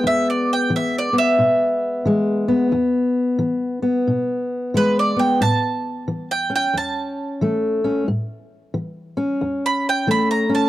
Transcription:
Already playing: G#3 B3
0.04 E2 E5
0.30 D5
0.53 G5
0.70 E3
0.76 E5
0.98 D5
1.13 B3
1.18 E5
1.39 B2
2.05 E3 G#3
2.48 B3
2.72 E2
3.39 E3
3.82 B3
4.07 B2
4.74 E3 G#3 B4
4.99 D5
5.16 B3 G5
5.41 A2 A5
6.08 E3
6.31 G5
6.50 C#4
6.55 G5
6.74 E2 A5
7.41 E3 A3
7.84 C#4
8.08 A2
8.74 E3
9.17 C#4
9.41 E2
9.66 B5
9.89 G5
10.07 E3 A3 B5
10.31 A#5
10.49 C#4
10.55 A5

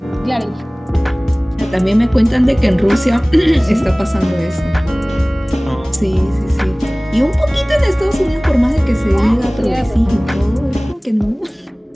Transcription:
Already playing: E2 B2 F#3 G#3 A#3 D4
0.92 A1 E3 B3 C#4 G#4, kick, closed hi-hat
1.28 kick, closed hi-hat
1.59 B1 A3, snare, closed hi-hat
1.91 closed hi-hat
2.12 kick
2.26 A1 B3, closed hi-hat
2.57 E3 G#3 B3 C#4, kick, closed hi-hat
2.89 C#2 C#4, snare, closed hi-hat
3.10 closed hi-hat
3.23 D2 B3, kick, closed hi-hat
3.55 C#2 E3 F#3 B3 E4, kick, closed hi-hat
3.59 D#5
3.89 kick, closed hi-hat
4.20 E2 D#4, snare, closed hi-hat
4.39 closed hi-hat
4.53 closed hi-hat
4.73 kick
4.85 F#1 E3 G#3 A#3 C#4, closed hi-hat
4.89 C#4
5.08 snare
5.18 kick, closed hi-hat
5.51 C#2 A#3, snare, closed hi-hat
5.84 C2, closed hi-hat
6.15 B1 D#3 G#3 A#3 C#4, kick, closed hi-hat
6.50 kick, closed hi-hat
6.80 G#1 D#4, snare, closed hi-hat
7.13 closed hi-hat
7.34 kick
7.47 A#1 C#4, closed hi-hat
7.79 kick, closed hi-hat
8.11 F#1 D#4, snare, closed hi-hat
8.45 kick, open hi-hat
8.76 A#1 E3 G#3 A#3 C#4, kick, closed hi-hat
9.11 kick, closed hi-hat
9.31 A#3
9.42 G#1, snare, closed hi-hat
9.75 closed hi-hat
9.96 kick
10.06 D#2 B2 G3 A#3, closed hi-hat
10.10 C#4
10.30 snare
10.41 kick, closed hi-hat
10.73 C#2, snare, closed hi-hat

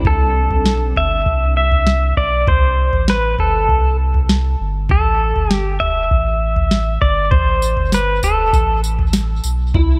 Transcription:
0.05 C2 A4, kick, floor tom
0.50 B1, floor tom
0.66 snare
0.96 G1 E5, floor tom
1.26 C2, kick, floor tom
1.57 E5
1.72 floor tom
1.87 snare
2.17 B1 D5, kick
2.47 C2 C5, kick, floor tom
2.93 A1, floor tom
3.08 B4, snare
3.39 G1 A4, floor tom
3.69 C2, kick, floor tom
4.14 floor tom
4.29 snare
4.61 G1
4.89 A1 A4, kick, floor tom
5.36 G1, floor tom
5.51 G4, snare
5.80 E1 E5, floor tom
6.11 A1, kick, floor tom
6.56 floor tom
6.71 snare
7.02 G1 D5, kick
7.31 A1 C5, kick, floor tom
7.62 tambourine
7.77 G1, floor tom
7.92 B4, snare, tambourine
8.23 E1 A4, floor tom, tambourine
8.53 A1, kick, floor tom, tambourine
8.84 tambourine
8.99 floor tom
9.13 snare, tambourine
9.44 B1, tambourine
9.74 C2 G3 A3 C4 D4 E4, kick, floor tom

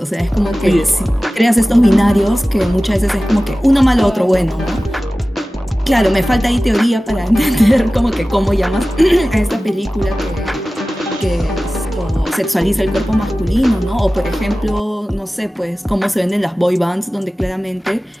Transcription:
0.20 G1 G4, kick, closed hi-hat
0.28 snare
0.37 closed hi-hat
0.45 G3 D4 G4, snare
0.54 G4, snare, closed hi-hat
0.71 G3 D4 G4 A#4, closed hi-hat
0.80 snare
0.89 A4, closed hi-hat, open hi-hat
0.97 closed hi-hat
1.06 G1 G4, kick, closed hi-hat
1.23 snare, closed hi-hat
1.32 closed hi-hat
1.40 G4, closed hi-hat
1.58 G1 A#4, closed hi-hat
1.75 A4, closed hi-hat
1.83 G3 D4 G4, snare
1.92 G4, snare, closed hi-hat
2.09 G1 G3 D4 G4, kick, closed hi-hat
2.18 snare
2.27 G4, closed hi-hat
2.35 closed hi-hat
2.44 A#4, kick, closed hi-hat
2.61 A#1 A4, snare, closed hi-hat
2.78 G4, closed hi-hat
2.96 G1, kick, closed hi-hat
3.04 snare
3.13 G4, closed hi-hat
3.21 G3 D4 G4, snare
3.30 A#4, snare, closed hi-hat
3.47 A4, snare, closed hi-hat
3.64 G4, closed hi-hat
3.73 snare, closed hi-hat
3.82 G1, kick, closed hi-hat
3.99 G4, snare, closed hi-hat
4.08 closed hi-hat
4.16 A#4, closed hi-hat
4.33 G1 A4, closed hi-hat
4.51 G4, closed hi-hat
4.59 G3 D4 G4, snare
4.68 snare, closed hi-hat
4.85 G1 G4, kick, closed hi-hat
4.94 snare
5.02 A#4, closed hi-hat
5.11 closed hi-hat
5.20 G4, kick, snare, closed hi-hat
5.37 D5, snare, closed hi-hat
5.54 G1, closed hi-hat
5.71 G1 G4, kick, closed hi-hat
5.80 snare
5.89 A#4, closed hi-hat
5.97 G3 D4 G4, snare
6.06 A4, snare, closed hi-hat
6.23 G3 D4 G4, closed hi-hat
6.32 snare
6.40 closed hi-hat, open hi-hat
6.49 closed hi-hat
6.57 G1 G4, kick, closed hi-hat
6.75 A#4, snare, closed hi-hat
6.83 closed hi-hat
6.92 A4, closed hi-hat
7.09 G1 G4, closed hi-hat
7.26 closed hi-hat
7.35 G3 D4 G4, snare
7.44 G4, snare, closed hi-hat
7.61 G1 G3 D4 G4 A#4, kick, closed hi-hat
7.70 snare
7.78 A4, closed hi-hat
7.87 closed hi-hat
7.95 G4, kick, closed hi-hat
8.13 A#1, snare, closed hi-hat
8.30 G4, closed hi-hat
8.47 G1 A#4, kick, closed hi-hat
8.56 snare
8.64 A4, closed hi-hat
8.73 G3 D4 G4, snare
8.82 G4, snare, closed hi-hat
8.99 G3 D4 G4, closed hi-hat
9.08 snare
9.16 G4, closed hi-hat, open hi-hat
9.25 closed hi-hat
9.33 G1 A#4, kick, closed hi-hat
9.51 A4, snare, closed hi-hat
9.59 closed hi-hat
9.68 G4, closed hi-hat
9.85 G1, closed hi-hat
9.94 closed hi-hat
10.02 G4, closed hi-hat
10.11 G3 D4 G4, snare
10.20 A#4, snare, closed hi-hat
10.37 G1 G3 D4 G4 A4, kick, closed hi-hat
10.45 snare
10.54 G4, snare, closed hi-hat, reverse cymbal
10.63 snare, closed hi-hat
10.71 snare, closed hi-hat
10.77 D4 G4, snare
10.80 G3, snare, closed hi-hat
10.89 D5, snare, closed hi-hat
10.97 snare, closed hi-hat
11.00 snare
11.06 G3 D4 G4 G5, snare, closed hi-hat
11.12 snare
11.15 snare, closed hi-hat
11.19 snare, closed hi-hat
11.23 G1 G4, kick, closed hi-hat, crash
11.32 snare
11.40 closed hi-hat
11.49 G3 D4 G4, snare
11.58 G4, snare, closed hi-hat
11.75 G3 D4 G4 A#4, snare, closed hi-hat
11.83 snare
11.92 A4, closed hi-hat, open hi-hat
12.01 closed hi-hat
12.09 G1 G4, kick, closed hi-hat
12.26 snare, closed hi-hat
12.35 closed hi-hat
12.44 G4, snare, closed hi-hat
12.61 G1 A#4, closed hi-hat
12.78 A4, closed hi-hat
12.87 G3 D4 G4, snare
12.95 G4, snare, closed hi-hat
13.13 G1 G3 D4 G4, kick, closed hi-hat
13.21 snare
13.30 G4, closed hi-hat
13.39 closed hi-hat
13.47 A#4, kick, closed hi-hat
13.56 snare
13.64 A#1 A4, snare, closed hi-hat
13.82 G4, closed hi-hat
13.99 G1, kick, closed hi-hat
14.08 snare
14.16 G4, closed hi-hat
14.25 G3 D4 G4, snare
14.33 A#4, snare, closed hi-hat
14.51 A4, snare, closed hi-hat
14.68 G4, closed hi-hat
14.77 snare, closed hi-hat

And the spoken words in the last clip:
O sea, es como que si creas estos binarios que muchas veces es como que uno malo, otro bueno, ¿no? Claro, me falta ahí teoría para entender como que cómo llamas a esta película que, que esto sexualiza el cuerpo masculino, ¿no? O por ejemplo, no sé, pues cómo se venden las boy bands donde claramente